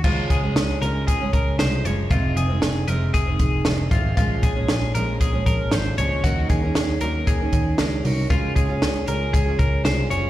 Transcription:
<<
  \new Staff \with { instrumentName = "Clean electric guitar" } { \time 4/4 \key des \major \tempo 4 = 116 f'8 aes'4 bes'8 aes'8 bes'8 c''8 des''8 | f'8 aes'4 bes'8 aes'4. f'8 | f'8 aes'4 bes'8 aes'8 bes'8 c''8 des''8 | ges'8 aes'4 bes'8 aes'4. ges'8 |
f'8 aes'4 bes'8 aes'8 bes'8 c''8 des''8 | }
  \new Staff \with { instrumentName = "Steel-string acoustic guitar" } { \clef bass \time 4/4 \key des \major <des f aes des'>8. <f aes des'>8. <des f aes des'>8. <f aes des'>8. <des f aes des'>8 <des f aes des'>8 | <f, c ees aes c'>8. <ees aes c'>8. <c ees aes c'>8. <ees aes c'>8. <c ees aes c'>8 <c ees aes c'>8 | <bes, f aes des'>8. <f aes des'>8. <bes, f aes des'>8. <f aes des'>8. <bes, f aes des'>8 <bes, f aes des'>8 | <ees ges des' ees' bes'>8. <des' ees' bes'>8. <ges des' ees' bes'>8. <des' ees' bes'>8. <ges des' ees' bes'>8 <ges des' ees' bes'>8 |
<des aes des' f' aes'>8. <des' f' aes'>8. <aes des' f' aes'>8. <des' f' aes'>8. <aes des' f' aes'>8 <aes des' f' aes'>8 | }
  \new Staff \with { instrumentName = "Picked electric bass" } { \clef bass \time 4/4 \key des \major des,8 des,8 des,8 des,8 des,8 des,8 c,8 ges,,8 | f,,8 f,,8 f,,8 f,,8 f,,8 f,,8 f,,8 aes,,8 | bes,,8 bes,,8 bes,,8 bes,,8 bes,,8 bes,,8 aes,,8 des,8 | ees,8 ees,8 r8 ees,8 ees,8 ees,8 des,8 c,8 |
des,8 des,8 des,8 des,8 des,8 des,8 c,8 ges,,8 | }
  \new DrumStaff \with { instrumentName = "Drums" } \drummode { \time 4/4 <cymc bd>8 <hh bd>8 <hh sn>8 hh8 <hh bd>8 <hh bd>8 <hh sn>8 hh8 | <hh bd>8 hh8 <hh sn>8 hh8 <hh bd>8 <hh bd>8 <hh sn>8 <hh bd>8 | <hh bd>8 <hh bd>8 <hh sn>8 hh8 <hh bd>8 <hh bd>8 <hh sn>8 hh8 | <hh bd>8 <hh bd>8 <hh sn>8 hh8 <hh bd>8 <hh bd>8 <hh sn>8 hho8 |
<hh bd>8 <hh bd>8 <hh sn>8 hh8 <hh bd>8 <hh bd>8 <hh sn>8 hh8 | }
>>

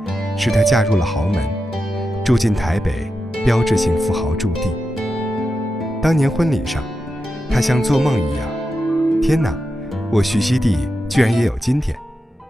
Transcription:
<<
  \new Staff \with { instrumentName = "Twelve-string acoustic guitar" } { \time 2/4 \key g \major \tempo 4 = 73 d'8 d''8 b'8 a'8 | g'4. r8 | a'4 r8 c''8 | a'4. r8 |
\tuplet 3/2 { fis'4 g'8 } a'8 c''8 | e'4 r4 | r4. g'16 e'16 | }
  \new Staff \with { instrumentName = "Nylon-string guitar" } { \time 2/4 \key g \major g,8 a8 d8 a8 | g,8 a8 d8 a8 | a,8 c'8 e'8 c'8 | a,8 c'8 e'8 c'8 |
d8 d'8 a8 d'8 | d8 d'8 a8 d'8 | g,8 b8 d'8 b8 | }
>>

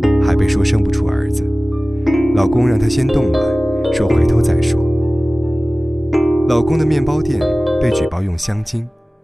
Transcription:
<<
  \new Staff \with { instrumentName = "Tine electric piano" } { \time 4/4 \key des \lydian \tempo 4 = 59 << { r2. <aes' c''>16 <c'' ees''>8 <bes' des''>16~ | <bes' des''>16 r2. <c'' ees''>16 c''16 <g' bes'>16 | } \\ { <des' ees' aes'>2 <des' ees' fes' f'>2 | <ees' f' g'>2 <ees' f' g'>2 | } >> }
  \new Staff \with { instrumentName = "Tine electric piano" } { \clef bass \time 4/4 \key des \lydian <des, aes,>1 | <ees, bes,>1 | }
>>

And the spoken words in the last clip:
还被说生不出儿子，老公让她先冻卵，说回头再说。老公的面包店被举报用香精，